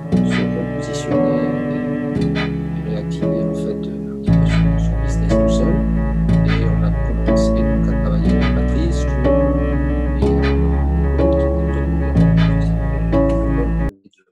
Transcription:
Already playing: A1 C#4 E4 C#5
0.12 B1 D3
1.11 B3 D4 C#5
2.15 C#2 E3
3.21 G#3 E4 C#5
4.27 A1 C#3
4.45 E3
4.63 C#3
4.79 E3
4.95 C#3
5.12 E3
5.29 C#3 A3 E4 C#5
5.46 E3
5.62 C#3
5.80 E3
5.96 C#3
6.12 E3
6.29 A1 C#3
6.45 E3
6.61 C#3
6.78 E3
6.94 C#3
7.10 E3
7.26 C#3 A3 E4 C#5
7.42 E3
7.57 C#3
7.75 E3
7.91 C#3
8.07 E3
8.24 B1 D3
8.41 C#3
8.57 D3
8.74 C#3
8.91 D3
9.07 C#3
9.24 D3 C#4 D4 C#5
9.40 C#3
9.56 D3
9.73 C#3
9.89 D3
10.06 C#3
10.21 C#2 E3
10.38 C#3
10.54 E3
10.72 C#3
10.87 E3
11.04 C#3
11.18 E3 C#4 E4 C#5
11.37 C#3
11.52 E3
11.68 C#3
11.84 E3
12.00 C#3
12.15 A1 C#3
12.33 E3
12.48 C#3
12.64 E3
12.81 C#3
12.97 E3
13.12 C#3 C#4 E4 C#5
13.31 E3
13.47 C#3
13.62 E3
13.79 C#3

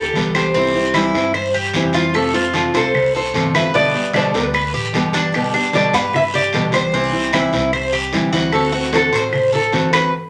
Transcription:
Already playing: D2 G4 A4
0.13 C2 D3 G3 B3 G4, high conga, short guiro
0.34 G3 B3 G4 C5, high conga, short guiro, claves
0.54 C3 E3 G3 C4 E4, high conga, long guiro
0.74 G3 C4 E4, high conga
0.94 C3 E3 G3 C4 E4, high conga, short guiro, claves
1.14 G2 G3 C4 E4, high conga, short guiro
1.34 C5, muted nylon-string guitar stroke, high conga, long guiro, claves
1.54 G4, high conga
1.73 F2 C3 E3 G3 C4 E4, high conga, short guiro
1.93 G3 C4 E4 F4, high conga, short guiro
2.14 C3 F3 A3 C4 F4 A4, long guiro, claves
2.34 A3 C4 F4, high conga
2.54 C3 F3 A3 C4 F4, high conga, short guiro
2.74 C2 A3 C4 F4 A4 C5, short guiro
2.94 muted nylon-string guitar stroke, high conga, low conga, long guiro, claves
3.15 A4 C5, high conga
3.34 G1 C3 F3 A3 C4 F4, high conga, short guiro
3.54 A3 C4 F4 B4 E5, high conga, short guiro, claves
3.74 B2 D3 G3 B3 G4 D5, long guiro
3.94 G3 B3 G4, high conga
4.13 B2 D3 G3 B3 D4 G4 C5, high conga, short guiro, claves
4.34 D2 G3 B3 G4 B4, short guiro
4.53 B4, muted nylon-string guitar stroke, high conga, long guiro, claves
4.74 A1 G4, high conga
4.93 G1 B2 D3 G3 B3 G4, high conga, short guiro
5.13 G3 B3 D4 G4, high conga, short guiro
5.33 B2 D3 G3 B3 G4, high conga, long guiro, claves
5.54 G3 B3 D4 G4, high conga
5.73 B2 D3 G3 B3 G4 D5, high conga, short guiro
5.93 G2 G3 B3 G4 B4 F5, short guiro
6.13 E5, muted nylon-string guitar stroke, high conga, low conga, long guiro, claves
6.34 G4 D5, high conga, low conga
6.53 C2 B2 D3 G3 B3 G4, high conga, short guiro
6.72 G3 B3 G4 C5, high conga, short guiro, claves
6.92 C3 E3 G3 C4 E4, long guiro
7.12 G3 C4 E4, high conga
7.33 C3 E3 G3 C4 E4, high conga, short guiro, claves
7.53 C2 G3 C4 E4, high conga, short guiro
7.73 C5, muted nylon-string guitar stroke, high conga, long guiro, claves
7.93 G4, high conga
8.12 D2 C3 E3 G3 C4 E4, high conga, short guiro
8.33 G3 C4 E4 F#4, high conga, short guiro
8.53 D3 A3 C4 F#4 A4, long guiro, claves
8.72 A3 C4 F#4, high conga
8.93 D3 A3 C4 F#4 A4, high conga, short guiro
9.12 A1 A3 C4 F#4 C5, short guiro
9.32 muted nylon-string guitar stroke, high conga, low conga, long guiro, claves
9.53 A4, high conga, low conga
9.72 G1 D3 A3 C4 F#4, high conga, short guiro
9.93 A3 C4 F#4 B4, high conga, short guiro, claves

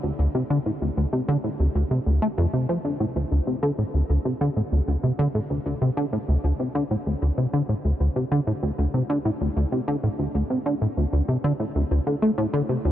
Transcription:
0.03 D2
0.19 D2
0.35 C3
0.50 D3
0.66 A2
0.82 D2
0.97 D2
1.13 C3
1.28 D3
1.44 A2
1.60 D2
1.75 D2
1.91 C3
2.06 D2
2.22 A3
2.38 F2
2.53 C3
2.69 F3
2.85 D3
3.00 A2
3.16 D2
3.32 D2
3.47 C3
3.63 D3
3.78 A2
3.94 D2
4.10 D2
4.25 C3
4.41 D3
4.57 A2
4.72 D2
4.88 D2
5.03 C3
5.19 D3
5.35 A2
5.50 D2
5.66 D2
5.81 C3
5.97 D3
6.13 A2
6.28 D2
6.44 D2
6.60 C3
6.75 D3
6.91 A2
7.06 D2
7.22 D2
7.38 C3
7.53 D3
7.69 A2
7.85 D2
8.00 D2
8.16 C3
8.32 D3
8.47 A2
8.63 D2
8.78 D2
8.94 C3
9.10 D3
9.25 A2
9.41 D2
9.56 D2
9.72 C3
9.88 D3
10.03 A2
10.19 D2
10.35 D2
10.50 C3
10.66 D3
10.81 A2
10.97 D2
11.13 D2
11.28 C3
11.44 D3
11.60 A2
11.75 D2
11.91 D2
12.07 D3
12.22 A3
12.38 A2
12.53 D3
12.69 C3
12.85 D2

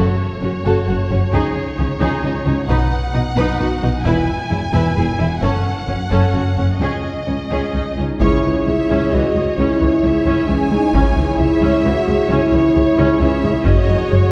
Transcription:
Already playing: F#4 A4
0.00 C#5
0.42 F#1 F#2 C#4 F#4
0.65 F#1 F#2 F#4 A4
0.88 F#1 F#2 F#4
1.10 F#1 F#2 C#4 F#4
1.33 C#2 C#3 D#4 G#4
1.78 C#2 C#3 C#4 D#4
2.00 C#2 C#3 D#4 G#4
2.23 C#2 C#3 D#4
2.46 C#2 C#3 C#4 D#4
2.68 B1 B2 D#4 B4 F#5
3.14 B1 B2 D#4
3.36 B1 B2 D#4 B4
3.60 B1 B2 D#4 F#4
3.82 B1 B2 D#4
4.04 E1 E2 E4 B4 G#5
4.50 E1 E2 E4
4.73 E1 E2 E4 B4
4.96 E1 E2 E4 G#4
5.18 E1 E2 E4
5.41 F#1 F#2 C#4 A4 F#5
5.88 F#1 F#2 C#4
6.10 F#1 F#2 C#4 A4
6.33 F#1 F#2 C#4 F#4
6.57 F#1 F#2 C#4
6.80 C#2 C#4 G#4 D#5
7.26 C#2 C#4
7.50 C#2 C#4 G#4
7.74 C#2 C#4 D#4
7.97 C#2 C#4 D#4
8.20 C#2 C#4 E4 G#4 C#5, taiko
8.43 C#2 E3
8.67 C#2 G#3 E5
8.90 C#2 C#4
9.12 C#2 E3 F#4 D#5
9.35 C#2 G#3
9.57 C#2 C#4 E4 C#5
9.81 C#2 E3
10.03 C#2 G#3 E5
10.26 C#2 C#4
10.47 C#2 E3 C#4 G#5
10.70 C#2 G#3 D#4
10.93 C#2 C#4 E4, taiko
11.16 C#2 E3
11.39 C#2 G#3 E5
11.62 C#2 C#4
11.85 C#2 E3 F#4
12.08 C#2 G#3
12.29 C#2 C#4 E4 C#5
12.52 C#2 E3
12.75 C#2 G#3
12.98 C#2 C#4
13.19 C#2 E3 C#4 E5
13.43 C#2 G#3 E4
13.65 F#1 F#2 C#4 F#4 G#4 C#5 D#5, taiko
13.88 F#1 F#2 F#3
14.09 F#1 F#2 G#3 C#5

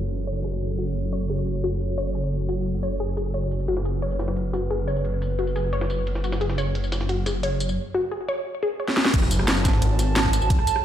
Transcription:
Already playing: F#1 F#4 A4 C#5, downlifter
0.02 tambourine
0.10 closed hi-hat, tambourine
0.27 C#5, closed hi-hat
0.44 G#4, closed hi-hat, tambourine
0.61 closed hi-hat
0.78 F#4, closed hi-hat, tambourine
0.87 tambourine
0.95 closed hi-hat
1.13 C#5, closed hi-hat, tambourine
1.30 G#4, closed hi-hat
1.38 tambourine
1.47 closed hi-hat, tambourine
1.64 F#4, closed hi-hat
1.81 closed hi-hat, tambourine
1.98 C#5, closed hi-hat
2.15 G#4, closed hi-hat, tambourine
2.23 tambourine
2.32 closed hi-hat
2.49 F#4, closed hi-hat, tambourine
2.66 closed hi-hat
2.75 tambourine
2.83 C#5, closed hi-hat, tambourine
3.00 G#4, closed hi-hat
3.17 G#4, closed hi-hat, tambourine
3.34 C#5, closed hi-hat
3.51 closed hi-hat, tambourine
3.60 tambourine
3.68 F#1 F#4 B4, closed hi-hat, ride
3.77 snare
3.85 G#4, closed hi-hat, ride, tambourine
4.02 C#5, closed hi-hat, ride
4.11 tambourine
4.19 snare, closed hi-hat, ride, tambourine
4.28 snare
4.36 closed hi-hat, ride
4.53 F#4, snare, closed hi-hat, ride, tambourine
4.70 G#4, closed hi-hat, ride
4.88 C#5, closed hi-hat, ride, tambourine
4.96 tambourine
5.05 closed hi-hat, ride
5.22 closed hi-hat, ride, tambourine
5.39 F#4, closed hi-hat, ride
5.47 tambourine
5.56 G#4, closed hi-hat, ride, tambourine
5.73 C#5, closed hi-hat, ride
5.81 snare
5.90 closed hi-hat, ride, tambourine
6.07 closed hi-hat, ride
6.15 snare
6.24 F#4, closed hi-hat, ride, tambourine
6.32 snare, tambourine
6.41 G#4, closed hi-hat, ride
6.49 snare
6.58 C#5, closed hi-hat, ride, tambourine
6.75 closed hi-hat, ride
6.84 tambourine
6.92 snare, closed hi-hat, ride, tambourine
7.01 snare
7.09 F#4, closed hi-hat, ride
7.26 G#4, snare, closed hi-hat, ride, tambourine
7.43 C#5, closed hi-hat, ride
7.60 closed hi-hat, tambourine
7.69 tambourine
7.95 F#4
8.11 G#4
8.29 C#5
8.63 G#4
8.80 C#5
8.88 snare
8.97 snare
9.05 snare
9.14 F#1 F#4 C#5 G#5 A5, kick, closed hi-hat, crash, ride
9.22 cross-stick, snare
9.31 closed hi-hat, ride, tambourine
9.39 cross-stick
9.48 snare, closed hi-hat, ride
9.56 tambourine
9.65 G#1, kick, snare, closed hi-hat, ride, tambourine
9.73 snare
9.82 closed hi-hat, ride
9.99 snare, closed hi-hat, ride, tambourine
10.16 snare, closed hi-hat, ride
10.25 kick, cross-stick
10.33 closed hi-hat, ride, tambourine
10.42 tambourine
10.50 kick, closed hi-hat, ride
10.59 cross-stick
10.67 closed hi-hat, ride, tambourine
10.76 cross-stick

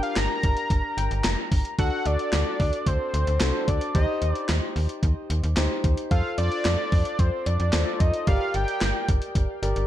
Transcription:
Already playing: D4 G4 A#4
0.03 F5, closed hi-hat
0.16 G1 A#5, snare, clap, closed hi-hat
0.43 G1, kick, closed hi-hat
0.57 closed hi-hat
0.70 G1, kick, closed hi-hat
0.97 G1 G5, closed hi-hat
1.11 G1, closed hi-hat
1.24 F1 A#5, snare, clap, closed hi-hat
1.52 G1, kick, open hi-hat
1.65 closed hi-hat
1.79 D2 D4 F#4 A4 F#5, kick, closed hi-hat
2.06 D2 D5, closed hi-hat
2.19 closed hi-hat
2.33 D2, snare, clap, closed hi-hat
2.60 D2, kick, open hi-hat
2.73 closed hi-hat
2.87 D2 C5, kick, closed hi-hat
3.14 D2, closed hi-hat
3.27 D2, closed hi-hat
3.40 C2 D4 F#4 A4, snare, clap, closed hi-hat
3.68 D2 D5, kick, closed hi-hat
3.81 closed hi-hat
3.95 D#2 D#4 G4 C5 D#5, kick, closed hi-hat
4.22 D#2, closed hi-hat
4.32 D5, closed hi-hat
4.49 D#2, snare, clap, closed hi-hat
4.76 D#2, open hi-hat
4.89 closed hi-hat
5.03 D#2, kick, closed hi-hat
5.30 D#2, closed hi-hat
5.43 D#2, closed hi-hat
5.57 D2 D#4 G4 C5, snare, clap, closed hi-hat
5.84 D#2, kick, closed hi-hat
5.97 closed hi-hat
6.11 F2 F4 A4 C5 F5, kick, closed hi-hat
6.38 F2 D5, closed hi-hat
6.52 closed hi-hat
6.65 F2, snare, clap, closed hi-hat
6.92 F2, kick, open hi-hat
7.05 closed hi-hat
7.19 F2 C5, kick, closed hi-hat
7.46 F2 D5, closed hi-hat
7.60 F2, closed hi-hat
7.73 D#2 F4 A4 C5, snare, clap, closed hi-hat
8.00 F2 D#5, kick, closed hi-hat
8.14 closed hi-hat
8.27 G1 G4 A#4 D5 F5, kick, closed hi-hat
8.54 G1 G5, closed hi-hat
8.68 closed hi-hat
8.81 G1, snare, clap, closed hi-hat
9.09 G1, kick, closed hi-hat
9.22 closed hi-hat
9.35 G1, kick, closed hi-hat
9.63 G1 G4 A#4 D5, closed hi-hat
9.76 G1, closed hi-hat

